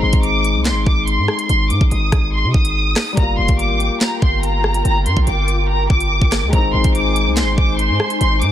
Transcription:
Already playing: G#3 C4 D#4
0.02 G#1 C6
0.13 G#1, kick, closed hi-hat
0.23 D6, closed hi-hat
0.45 closed hi-hat
0.55 C2
0.65 C6, snare, clap, closed hi-hat
0.71 G#1
0.86 G#1 D6, kick
1.07 C6, closed hi-hat
1.18 G#2
1.28 cross-stick
1.39 closed hi-hat
1.49 G#1 C6, closed hi-hat
1.70 G#2 D6, closed hi-hat
1.81 G#1, kick
1.91 G#1 D#6, closed hi-hat
2.12 G#1, kick, cross-stick, closed hi-hat
2.33 C6
2.44 C3
2.54 G#1 D#6, kick
2.65 closed hi-hat
2.96 cross-stick, snare, clap, open hi-hat
3.13 G3
3.17 G1 A#3 F4 A#4 G5 A#5, kick, closed hi-hat
3.22 F4
3.38 F1 C6
3.48 G1, kick, closed hi-hat
3.59 D6, closed hi-hat
3.70 G#1
3.80 closed hi-hat
4.01 A#5, snare, clap, closed hi-hat
4.22 G1 C6, kick
4.43 A#5, closed hi-hat
4.64 cross-stick
4.74 closed hi-hat
4.85 G1 A#5, closed hi-hat
5.06 G2 C6, closed hi-hat
5.17 A#1, kick
5.27 G1 D6, closed hi-hat
5.48 closed hi-hat
5.69 A#5
5.90 G1 D6, kick
6.00 closed hi-hat
6.22 G1, kick
6.32 cross-stick, snare, clap, closed hi-hat
6.43 D2
6.48 G#3
6.53 G#1 C4 D#4 C5 G#5 A#5, kick, closed hi-hat
6.58 D#4
6.74 G#1 C6
6.84 G#1, kick, closed hi-hat
6.95 D6, closed hi-hat
7.16 closed hi-hat
7.26 C2
7.37 C6, snare, clap, closed hi-hat
7.42 G#1
7.58 G#1 D6, kick
7.79 C6, closed hi-hat
7.89 G#2
8.00 cross-stick
8.10 closed hi-hat
8.21 G#1 C6, closed hi-hat
8.42 G#2 D6, closed hi-hat

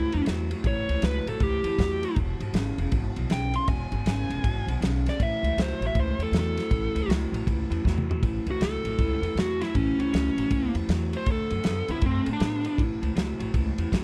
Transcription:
Already playing: A2 E3 E4
0.12 E2 A2 E3, ride
0.26 E2 A2 F#3, snare, ride
0.51 A2 F#3, ride
0.64 A1 A2 E3 C#5, kick, ride
0.89 C#2 A2 E3, ride
1.02 C#2 A2 F#3 B4, snare, ride
1.26 A1 A2 F#3 A4, ride
1.40 C#2 A2 E3 G4, kick, ride
1.64 E2 A2 E3, ride
1.79 E2 A2 F#3, kick, snare, ride
2.03 A2 F#3, ride
2.16 E1 E2 B2, kick, ride
2.40 G#1 E2 B2, ride
2.53 G#1 E2 C#3, snare, ride
2.78 E1 E2 C#3, ride
2.92 G#1 E2 B2, kick, ride
3.16 B1 E2 B2, ride
3.30 B1 E2 C#3 G5, snare, ride
3.54 E2 C#3 C6, ride
3.68 E1 E2 B2 G#5, kick, ride
3.92 G#1 E2 B2, ride
4.06 G#1 E2 C#3, snare, ride
4.30 E1 E2 C#3, ride
4.44 G#1 E2 B2, kick, ride
4.67 B1 E2 B2, ride
4.81 B1 E2 C#3, snare, ride
5.06 E2 C#3 D5, snare, ride
5.19 A1 A2 E3 E5, kick, ride
5.43 C#2 A2 E3, ride
5.57 C#2 A2 F#3, snare, ride
5.61 C5
5.80 A1 A2 F#3, ride
5.87 E5
5.95 C#2 A2 E3, kick, ride
6.00 C5
6.18 E2 A2 E3, ride
6.23 A4
6.32 E2 A2 F#3, snare, ride
6.39 A4
6.57 A2 F#3, snare, ride
6.71 A1 A2 E3, kick, ride
6.95 C#2 A2 E3, ride
7.08 C#2 A2 F#3, snare, ride
7.32 A1 A2 F#3, ride
7.46 C#2 A2 E3, kick, ride
7.70 E2 A2 E3, ride
7.84 E2 A2 F#3, kick, snare
7.98 mid tom
8.09 A2 F#3, floor tom
8.22 A1 A2 E3, kick, ride
8.46 C#2 A2 E3, ride
8.51 F#4
8.61 C#2 A2 F#3 A4, snare, ride
8.84 A1 A2 F#3, ride
8.98 C#2 A2 E3, kick, ride
9.22 E2 A2 E3, ride
9.35 E2 A2 F#3, snare, ride
9.39 F#4
9.61 A2 F#3 E4, snare, ride
9.75 A1 A2 E3 C#4, kick, ride
9.99 C#2 A2 E3 C#4, ride
10.12 C#2 A2 F#3, snare, ride
10.37 A1 A2 F#3, ride
10.50 C#2 A2 E3, kick, ride
10.74 E2 A2 E3, ride
10.88 E2 A2 F#3, snare, ride
11.13 A2 F#3, ride
11.17 C5
11.26 D2 D3 A3, kick, ride
11.32 A4
11.50 F#2 D3 A3, ride
11.64 F#2 D3 B3, snare, ride
11.88 D2 D3 B3 E4, ride
12.02 F#2 D3 A3, kick, ride
12.06 C4
12.26 A2 D3 A3, ride
12.33 D4
12.40 A2 D3 B3, snare, ride
12.64 D3 B3, ride
12.78 A1 A2 E3, kick, ride
13.02 C#2 A2 E3, ride
13.16 C#2 A2 F#3, snare, ride
13.40 A1 A2 F#3, ride
13.54 C#2 A2 E3, kick, ride
13.78 E2 A2 E3, ride
13.92 E2 A2 F#3, kick, snare, ride

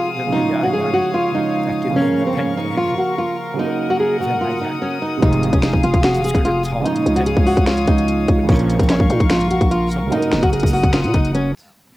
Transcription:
Already playing: C3 F3 G#3 D#4 F4 G#4 F5 D#6
0.27 C#3 F3
0.32 G#3 D#4 C#5
0.38 F4
0.63 F#4
0.73 G#4
0.94 F#4
1.14 F4
1.32 C#3 F3 G#3 D#4
1.37 F4
1.90 C#3 F3
1.96 A#3 C#4 F4 A#4 C#6
2.01 A#4
2.27 C4
2.37 C#4
2.57 D#4
2.77 F4
2.98 F#4
3.18 F4
3.54 C#3 F#3
3.59 A#3 D#4 F#5 D#6
3.64 A#4
3.90 F#4
4.00 G#4
4.20 F#4
4.41 F4
4.61 D#4
4.82 C#4
5.02 D#4
5.17 C3 F3
5.22 F1 G#2 C3 D#3 G#3 D#4 G#4 F5, kick, closed hi-hat
5.28 F4
5.33 closed hi-hat
5.43 closed hi-hat
5.53 F1 C#4, kick, closed hi-hat
5.62 D#4, finger snap, snare, closed hi-hat
5.73 F1, kick
5.83 F1 F4, closed hi-hat
5.94 F1, kick, closed hi-hat
6.03 F#4, finger snap, snare, closed hi-hat
6.14 closed hi-hat
6.24 G#4, closed hi-hat
6.35 F1, kick, closed hi-hat
6.45 F4, closed hi-hat
6.65 closed hi-hat
6.80 C#3 F3
6.85 G#3 D#4 C#5 F5 D#6, closed hi-hat
6.91 F4
6.96 closed hi-hat
7.06 C#2, closed hi-hat
7.16 F#4, closed hi-hat
7.26 G#4, closed hi-hat
7.37 C#2, kick
7.47 F#4, open hi-hat
7.57 C#2, kick, closed hi-hat
7.66 F4, finger snap, snare, closed hi-hat
7.78 closed hi-hat
7.85 C#2 C#3 F3 G#3 D#4, kick, closed hi-hat
7.90 F4
7.98 closed hi-hat
8.08 closed hi-hat
8.28 C#2, kick, closed hi-hat
8.43 C#3 F3
8.49 A#1 A#2 C#3 F3 A#3 C#4 F4 A#4 F5 C#6, kick, closed hi-hat
8.54 A#4
8.59 closed hi-hat
8.70 closed hi-hat
8.79 A#1 C4, kick, closed hi-hat
8.89 C#4, finger snap, snare, closed hi-hat
9.00 A#1, kick
9.10 A#2 D#4, closed hi-hat
9.20 A#1, kick, closed hi-hat
9.30 F4, finger snap, snare, closed hi-hat
9.41 closed hi-hat
9.51 F#4, closed hi-hat
9.61 A#1, kick, closed hi-hat
9.71 F4, closed hi-hat
9.91 closed hi-hat
10.02 C#2
10.07 C#3 F#3
10.12 A#3 D#4 F#5 D#6, closed hi-hat
10.17 A#4
10.22 closed hi-hat
10.31 F#1, finger snap, snare, closed hi-hat
10.43 F#1 F#4, kick, closed hi-hat
10.53 G#4, closed hi-hat
10.60 F#1, kick, closed hi-hat
10.66 closed hi-hat
10.73 F#4, open hi-hat
10.83 F#1, kick, closed hi-hat
10.93 F4, finger snap, snare, closed hi-hat
11.04 A#2, closed hi-hat
11.14 F#1 D#4, kick, closed hi-hat
11.25 closed hi-hat
11.35 C#4, closed hi-hat

